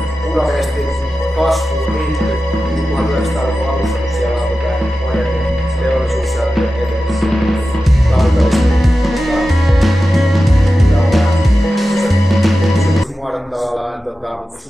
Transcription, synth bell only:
X:1
M:4/4
L:1/16
Q:"Swing 16ths" 1/4=92
K:C#m
V:1 name="Synth bell"
z B z c z c z B z c z c z B z c | z c z B z c z c z B z c z c z B | z c z c z B z c z c z c' z B z c | z c z c z B z c z c z B z c z c |
z B z c z c z B z c z c z B z c |]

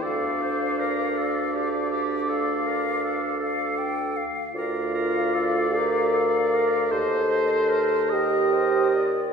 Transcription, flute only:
X:1
M:12/8
L:1/8
Q:3/8=52
K:Dm
V:1 name="Flute"
f4- f z f3 f g f | [K:Bb] f6 e3 e c d |]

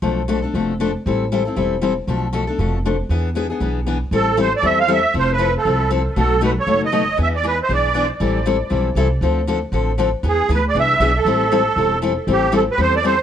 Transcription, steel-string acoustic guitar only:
X:1
M:4/4
L:1/8
Q:"Swing" 1/4=235
K:Am
V:1 name="Steel-string acoustic guitar"
[B,,F,A,DA] z [B,,F,A,DA] [A,DA] [B,,F,A,DA] z [B,,F,A,DA] z | [E,G,CEA] z [E,G,CEA] [CEA] [E,G,CEA] z [E,G,CEA] z | [B,,F,A,DA] z [B,,F,A,DA] [A,DA] [B,,F,A,DA] z [B,,F,A,DA] z | [E,B,D^G] z [E,B,DG] [B,DG] [E,B,DG] z [E,B,DG] z |
[E,G,CEA] z [E,G,CEA] z [E,G,CEA] z [E,G,CEA] z | [F,CEA] z [F,CEA] z [F,CEA] z [F,CEA] z | [B,,^F,A,^D^F] z [B,,F,A,DF] z [B,,F,A,DF] z [B,,F,A,DF] z | [E,B,D^G] z [E,B,DG] z [E,B,DG] z [E,B,DG] z |
[E,G,CEA] z [E,G,CEA] z [E,G,CEA] z [E,G,CEA] z | [D,F,CDA] z [D,F,CDA] z [D,F,CDA] z [D,F,CDA] z | [E,B,D^G] z [E,B,DG] z [E,B,DG] z [E,B,DG] z | [E,G,CEA] z [E,G,CEA] z [E,G,CEA] z [E,G,CEA] z |
[E,G,CEA] z [E,G,CEA] z [E,G,CEA] z [E,G,CEA] z |]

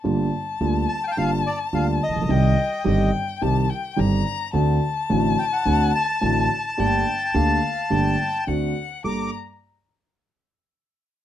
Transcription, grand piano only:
X:1
M:4/4
L:1/16
Q:1/4=107
K:Gm
V:1 name="Grand piano" clef=bass
[G,,,G,,D,G,B,F]2 z2 [D,,D,G,B,F]2 z2 [G,,,G,,D,G,B,F]2 z2 [D,,D,G,B,F]2 z/2 A,,,/2 B,,,/2 =B,,,/2 | [C,,C,E,G,CG]2 z2 [G,,,G,,E,G,CG]2 z2 [C,,C,E,G,CG]2 z2 [G,,,G,,E,G,CG]2 z2 | [D,,D,A,C^F]2 z2 [A,,,A,,D,A,CF]2 z2 [D,,D,A,CF]2 z2 [A,,,A,,D,A,CF]2 z2 | [G,,,G,,D,A,B,G]2 z2 [D,,D,A,B,G]2 z2 [G,,,G,,D,A,B,G]2 z2 [D,,D,A,C^F]2 z2 |
[G,,B,GA]2 z12 z2 |]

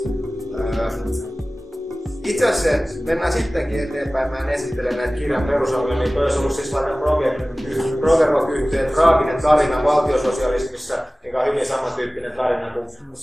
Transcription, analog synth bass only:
X:1
M:4/4
L:1/16
Q:"Swing 16ths" 1/4=90
K:Edor
V:1 name="Analog synth bass" clef=bass
F,,, z2 F,,,3 C,, z8 F,,, | B,,, z2 B,,,3 F,,, z2 A,,, B,,, z3 A,,, z | C,, z2 C,,3 A,,, z3 C,, z4 z | E,,, z2 E,,,3 B,,, z2 D,,, E,,, z3 D,,, z |]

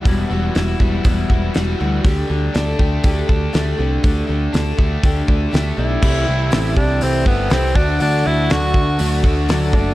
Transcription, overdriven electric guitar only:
X:1
M:4/4
L:1/8
Q:1/4=121
K:Dmix
V:1 name="Overdriven electric guitar" clef=bass
[E,,E,G,E] E, E G, E, E G, E, | D, D, D A, D, D A, D, | D, D, D A, D, D A, D, | [C,E,G,CE]4- [C,E,G,CE] [C,E,G,CE] [C,E,G,CE] [D,A,DF]- |
[D,A,DF]4 [D,A,DF] [D,A,DF]2 z |]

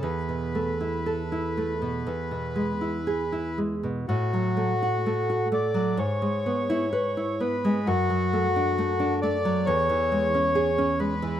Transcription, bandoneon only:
X:1
M:4/4
L:1/8
Q:1/4=63
K:Emix
V:1 name="Bandoneon"
B6- B z | F3 d c3 B | F3 d c3 B |]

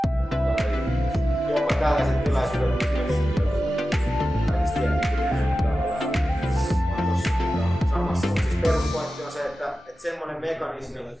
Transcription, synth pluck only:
X:1
M:4/4
L:1/16
Q:1/4=108
K:C
V:1 name="Synth pluck"
z2 [CDEB]2 z [CDEB]3 z3 [CDEB]2 z [CDEB]2 | z2 [B,DFG]2 z [B,DFG]3 z3 [B,DFG]2 z [CDFA]2- | [CDFA] z [CDFA]2 z [CDFA]3 z3 [CDFA]2 z [CDFB]2 | z2 [CEFA]2 z [CEFA]3 z3 [CEFA]2 z [CDFA]2 |
z16 |]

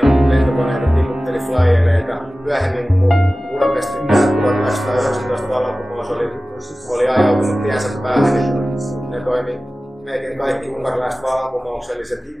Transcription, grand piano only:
X:1
M:4/4
L:1/8
Q:"Swing 16ths" 1/4=59
K:Db
V:1 name="Grand piano"
z6 f d | z8 | z8 |]
V:2 name="Grand piano" clef=bass
[C,D,A,F]8 | [A,,A,DG]6 [A,,A,DG]2 | [D,A,CF]8 |]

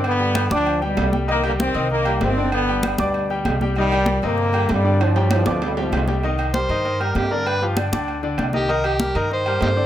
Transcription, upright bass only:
X:1
M:4/4
L:1/8
Q:1/4=194
K:Cm
V:1 name="Upright bass" clef=bass
G,,3 D,,3 C,,2- | C,,3 C,,3 G,,,2- | G,,,3 D,,3 C,,2- | C,,3 G,,3 G,,2- |
G,,3 D,,3 C,,2- | C,,3 G,,3 G,,2- | G,,3 D,,3 C,,2- | C,,3 G,,3 G,,2 |]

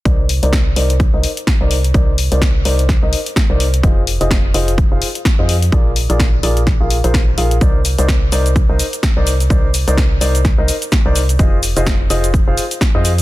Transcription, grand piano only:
X:1
M:4/4
L:1/16
Q:"Swing 16ths" 1/4=127
K:Cm
V:1 name="Grand piano"
[EBcd] z2 [EBcd] z2 [EBcd] z2 [EBce] z3 [EBcd] z2 | [EBcd] z2 [EBcd] z2 [EBcd] z2 [EBce] z3 [EBcd] z2 | [FAce] z2 [FAce] z2 [FAce] z2 [FAcf] z3 [FAce] z2 | [FABd] z2 [FABd] z2 [FABd] z2 [FABf] z [FABc] z2 [FABf] z |
[EBcd] z2 [EBcd] z2 [EBcd] z2 [EBce] z3 [EBcd] z2 | [EBcd] z2 [EBcd] z2 [EBcd] z2 [EBce] z3 [EBcd] z2 | [FAce] z2 [FAce] z2 [FAce] z2 [FAcf] z3 [FAce] z2 |]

